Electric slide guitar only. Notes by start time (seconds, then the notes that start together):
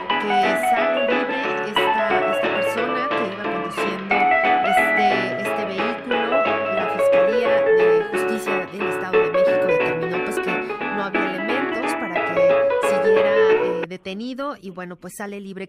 0.10 B5
0.30 F#5
0.43 E5
0.63 F#5
0.77 E5
0.97 C#5
1.08 B4
1.29 A4
1.76 B5
1.87 A5
1.99 E5
2.11 F#5
2.22 E5
2.33 C#5
2.44 D5
2.55 C#5
2.67 A4
2.78 B4
2.89 D5
4.11 F#5
4.31 E5
4.44 F#5
4.64 F#5
4.77 E5
4.97 F#5
5.11 E5
6.11 B4
6.32 E5
6.45 C#5
6.65 E5
11.14 E4
11.26 C#4
11.38 E4
11.50 C#4
11.61 F#4
11.72 E4
11.83 E4